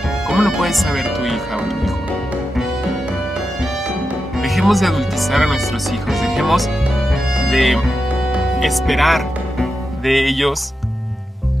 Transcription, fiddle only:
0, 0, Header, 1, 2, 480
1, 0, Start_track
1, 0, Tempo, 505902
1, 739, Time_signature, 7, 3, 24, 8
1, 5295, Tempo, 498753
1, 10880, End_track
2, 0, Start_track
2, 0, Title_t, "Fiddle"
2, 0, Program_c, 0, 110
2, 27, Note_on_c, 0, 80, 106
2, 280, Note_on_c, 0, 78, 107
2, 294, Note_off_c, 0, 80, 0
2, 514, Note_on_c, 0, 80, 105
2, 529, Note_off_c, 0, 78, 0
2, 593, Note_off_c, 0, 80, 0
2, 599, Note_on_c, 0, 78, 94
2, 714, Note_on_c, 0, 77, 110
2, 728, Note_off_c, 0, 78, 0
2, 990, Note_on_c, 0, 74, 94
2, 1004, Note_off_c, 0, 77, 0
2, 1215, Note_on_c, 0, 73, 80
2, 1230, Note_off_c, 0, 74, 0
2, 2192, Note_off_c, 0, 73, 0
2, 2451, Note_on_c, 0, 71, 106
2, 2695, Note_on_c, 0, 73, 89
2, 2709, Note_off_c, 0, 71, 0
2, 2920, Note_on_c, 0, 74, 97
2, 2934, Note_off_c, 0, 73, 0
2, 3189, Note_on_c, 0, 77, 94
2, 3203, Note_off_c, 0, 74, 0
2, 3433, Note_on_c, 0, 79, 111
2, 3447, Note_off_c, 0, 77, 0
2, 3670, Note_off_c, 0, 79, 0
2, 4113, Note_on_c, 0, 70, 97
2, 4389, Note_on_c, 0, 71, 86
2, 4403, Note_off_c, 0, 70, 0
2, 4604, Note_off_c, 0, 71, 0
2, 4615, Note_on_c, 0, 73, 92
2, 4872, Note_on_c, 0, 74, 96
2, 4886, Note_off_c, 0, 73, 0
2, 5069, Note_on_c, 0, 78, 114
2, 5083, Note_off_c, 0, 74, 0
2, 5323, Note_off_c, 0, 78, 0
2, 5785, Note_on_c, 0, 70, 107
2, 6038, Note_on_c, 0, 71, 93
2, 6052, Note_off_c, 0, 70, 0
2, 6280, Note_on_c, 0, 73, 102
2, 6295, Note_off_c, 0, 71, 0
2, 6568, Note_on_c, 0, 74, 105
2, 6582, Note_off_c, 0, 73, 0
2, 6808, Note_on_c, 0, 77, 118
2, 6823, Note_off_c, 0, 74, 0
2, 7257, Note_on_c, 0, 73, 101
2, 7271, Note_off_c, 0, 77, 0
2, 7472, Note_off_c, 0, 73, 0
2, 7480, Note_on_c, 0, 71, 96
2, 8669, Note_off_c, 0, 71, 0
2, 10880, End_track
0, 0, End_of_file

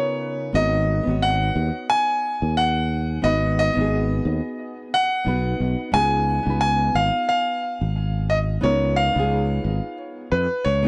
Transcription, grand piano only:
0, 0, Header, 1, 2, 480
1, 0, Start_track
1, 0, Tempo, 674157
1, 385, Time_signature, 4, 2, 24, 8
1, 7739, End_track
2, 0, Start_track
2, 0, Title_t, "Grand piano"
2, 0, Program_c, 0, 0
2, 0, Note_on_c, 0, 73, 84
2, 392, Note_on_c, 0, 75, 102
2, 403, Note_off_c, 0, 73, 0
2, 872, Note_on_c, 0, 78, 98
2, 883, Note_off_c, 0, 75, 0
2, 1320, Note_off_c, 0, 78, 0
2, 1350, Note_on_c, 0, 80, 113
2, 1799, Note_off_c, 0, 80, 0
2, 1831, Note_on_c, 0, 78, 95
2, 2305, Note_on_c, 0, 75, 97
2, 2323, Note_off_c, 0, 78, 0
2, 2545, Note_off_c, 0, 75, 0
2, 2556, Note_on_c, 0, 75, 99
2, 3002, Note_off_c, 0, 75, 0
2, 3517, Note_on_c, 0, 78, 102
2, 4227, Note_on_c, 0, 80, 116
2, 4253, Note_off_c, 0, 78, 0
2, 4694, Note_off_c, 0, 80, 0
2, 4705, Note_on_c, 0, 80, 104
2, 4952, Note_off_c, 0, 80, 0
2, 4952, Note_on_c, 0, 77, 95
2, 5172, Note_off_c, 0, 77, 0
2, 5188, Note_on_c, 0, 77, 101
2, 5907, Note_on_c, 0, 75, 88
2, 5928, Note_off_c, 0, 77, 0
2, 5961, Note_off_c, 0, 75, 0
2, 6148, Note_on_c, 0, 73, 90
2, 6382, Note_on_c, 0, 77, 93
2, 6394, Note_off_c, 0, 73, 0
2, 7075, Note_off_c, 0, 77, 0
2, 7345, Note_on_c, 0, 71, 83
2, 7580, Note_on_c, 0, 73, 86
2, 7592, Note_off_c, 0, 71, 0
2, 7739, Note_off_c, 0, 73, 0
2, 7739, End_track
0, 0, End_of_file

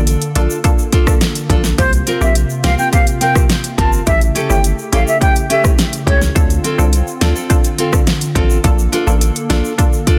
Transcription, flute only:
0, 0, Header, 1, 2, 480
1, 0, Start_track
1, 0, Key_signature, -1, "minor"
1, 0, Tempo, 571429
1, 1500, Time_signature, 4, 2, 24, 8
1, 8551, End_track
2, 0, Start_track
2, 0, Title_t, "Flute"
2, 0, Program_c, 0, 73
2, 1501, Note_on_c, 0, 72, 107
2, 1608, Note_off_c, 0, 72, 0
2, 1862, Note_on_c, 0, 76, 77
2, 1969, Note_off_c, 0, 76, 0
2, 2219, Note_on_c, 0, 77, 85
2, 2327, Note_off_c, 0, 77, 0
2, 2336, Note_on_c, 0, 79, 86
2, 2445, Note_off_c, 0, 79, 0
2, 2459, Note_on_c, 0, 77, 87
2, 2567, Note_off_c, 0, 77, 0
2, 2700, Note_on_c, 0, 79, 80
2, 2807, Note_off_c, 0, 79, 0
2, 3178, Note_on_c, 0, 81, 73
2, 3286, Note_off_c, 0, 81, 0
2, 3420, Note_on_c, 0, 76, 109
2, 3527, Note_off_c, 0, 76, 0
2, 3780, Note_on_c, 0, 79, 81
2, 3887, Note_off_c, 0, 79, 0
2, 4143, Note_on_c, 0, 77, 70
2, 4249, Note_off_c, 0, 77, 0
2, 4263, Note_on_c, 0, 76, 88
2, 4369, Note_off_c, 0, 76, 0
2, 4381, Note_on_c, 0, 79, 97
2, 4488, Note_off_c, 0, 79, 0
2, 4624, Note_on_c, 0, 76, 80
2, 4729, Note_off_c, 0, 76, 0
2, 5102, Note_on_c, 0, 73, 83
2, 5208, Note_off_c, 0, 73, 0
2, 8551, End_track
0, 0, End_of_file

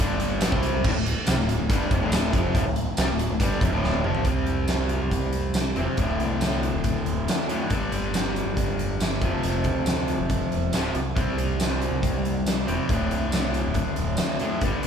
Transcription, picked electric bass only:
0, 0, Header, 1, 2, 480
1, 0, Start_track
1, 0, Tempo, 428266
1, 945, Time_signature, 4, 2, 24, 8
1, 6708, Tempo, 432277
1, 16571, End_track
2, 0, Start_track
2, 0, Title_t, "Picked electric bass"
2, 0, Program_c, 0, 34
2, 0, Note_on_c, 0, 31, 88
2, 547, Note_off_c, 0, 31, 0
2, 591, Note_on_c, 0, 36, 86
2, 923, Note_off_c, 0, 36, 0
2, 945, Note_on_c, 0, 26, 93
2, 1056, Note_off_c, 0, 26, 0
2, 1081, Note_on_c, 0, 26, 82
2, 1296, Note_off_c, 0, 26, 0
2, 1447, Note_on_c, 0, 36, 88
2, 1548, Note_off_c, 0, 36, 0
2, 1565, Note_on_c, 0, 26, 79
2, 1778, Note_off_c, 0, 26, 0
2, 1816, Note_on_c, 0, 26, 87
2, 1898, Note_off_c, 0, 26, 0
2, 1905, Note_on_c, 0, 31, 94
2, 2126, Note_off_c, 0, 31, 0
2, 2145, Note_on_c, 0, 29, 94
2, 2254, Note_off_c, 0, 29, 0
2, 2287, Note_on_c, 0, 26, 89
2, 2608, Note_off_c, 0, 26, 0
2, 2620, Note_on_c, 0, 29, 96
2, 2843, Note_off_c, 0, 29, 0
2, 2858, Note_on_c, 0, 26, 91
2, 2970, Note_off_c, 0, 26, 0
2, 2996, Note_on_c, 0, 26, 84
2, 3211, Note_off_c, 0, 26, 0
2, 3342, Note_on_c, 0, 36, 87
2, 3452, Note_off_c, 0, 36, 0
2, 3465, Note_on_c, 0, 26, 77
2, 3685, Note_off_c, 0, 26, 0
2, 3696, Note_on_c, 0, 26, 78
2, 3803, Note_off_c, 0, 26, 0
2, 3810, Note_on_c, 0, 31, 90
2, 4037, Note_off_c, 0, 31, 0
2, 4055, Note_on_c, 0, 29, 97
2, 4168, Note_off_c, 0, 29, 0
2, 4184, Note_on_c, 0, 26, 86
2, 4516, Note_off_c, 0, 26, 0
2, 4532, Note_on_c, 0, 29, 91
2, 4754, Note_off_c, 0, 29, 0
2, 4761, Note_on_c, 0, 36, 82
2, 4882, Note_off_c, 0, 36, 0
2, 5023, Note_on_c, 0, 36, 69
2, 5585, Note_off_c, 0, 36, 0
2, 5637, Note_on_c, 0, 36, 80
2, 5735, Note_off_c, 0, 36, 0
2, 5742, Note_on_c, 0, 36, 84
2, 6420, Note_off_c, 0, 36, 0
2, 6462, Note_on_c, 0, 28, 90
2, 6577, Note_off_c, 0, 28, 0
2, 6703, Note_on_c, 0, 26, 97
2, 6929, Note_off_c, 0, 26, 0
2, 6944, Note_on_c, 0, 36, 88
2, 7506, Note_off_c, 0, 36, 0
2, 7542, Note_on_c, 0, 26, 93
2, 7655, Note_off_c, 0, 26, 0
2, 7672, Note_on_c, 0, 26, 86
2, 7780, Note_off_c, 0, 26, 0
2, 7891, Note_on_c, 0, 26, 81
2, 8122, Note_off_c, 0, 26, 0
2, 8618, Note_on_c, 0, 31, 85
2, 8732, Note_off_c, 0, 31, 0
2, 8855, Note_on_c, 0, 31, 79
2, 9420, Note_off_c, 0, 31, 0
2, 9448, Note_on_c, 0, 31, 81
2, 9566, Note_off_c, 0, 31, 0
2, 9582, Note_on_c, 0, 31, 88
2, 10257, Note_off_c, 0, 31, 0
2, 10298, Note_on_c, 0, 29, 88
2, 10412, Note_off_c, 0, 29, 0
2, 10540, Note_on_c, 0, 29, 90
2, 10765, Note_off_c, 0, 29, 0
2, 10770, Note_on_c, 0, 38, 83
2, 11338, Note_off_c, 0, 38, 0
2, 11380, Note_on_c, 0, 29, 90
2, 11493, Note_off_c, 0, 29, 0
2, 11499, Note_on_c, 0, 29, 85
2, 11613, Note_off_c, 0, 29, 0
2, 11760, Note_on_c, 0, 28, 74
2, 11967, Note_off_c, 0, 28, 0
2, 11993, Note_on_c, 0, 26, 72
2, 12204, Note_off_c, 0, 26, 0
2, 12220, Note_on_c, 0, 36, 78
2, 12437, Note_off_c, 0, 36, 0
2, 12470, Note_on_c, 0, 36, 79
2, 12578, Note_off_c, 0, 36, 0
2, 12692, Note_on_c, 0, 36, 79
2, 13259, Note_off_c, 0, 36, 0
2, 13294, Note_on_c, 0, 36, 82
2, 13410, Note_off_c, 0, 36, 0
2, 13420, Note_on_c, 0, 36, 83
2, 14097, Note_off_c, 0, 36, 0
2, 14145, Note_on_c, 0, 28, 94
2, 14256, Note_off_c, 0, 28, 0
2, 14381, Note_on_c, 0, 26, 97
2, 14607, Note_off_c, 0, 26, 0
2, 14635, Note_on_c, 0, 36, 84
2, 15192, Note_off_c, 0, 36, 0
2, 15230, Note_on_c, 0, 26, 92
2, 15325, Note_off_c, 0, 26, 0
2, 15332, Note_on_c, 0, 26, 86
2, 15450, Note_off_c, 0, 26, 0
2, 15582, Note_on_c, 0, 26, 82
2, 15808, Note_off_c, 0, 26, 0
2, 16293, Note_on_c, 0, 31, 90
2, 16411, Note_off_c, 0, 31, 0
2, 16571, End_track
0, 0, End_of_file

